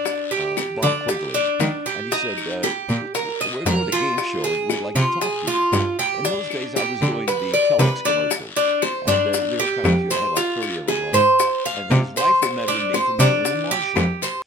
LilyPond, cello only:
\new Staff \with { instrumentName = "Cello" } { \clef bass \time 4/4 \key c \minor \tempo 4 = 116 r4. d4. ees4~ | ees4. bes,4. f,4~ | f,4. c4. g,4~ | g,4. d4. c4~ |
c4. g,4. f,4~ | f,4. aes,4. c4~ | c4. c4. f,4 | }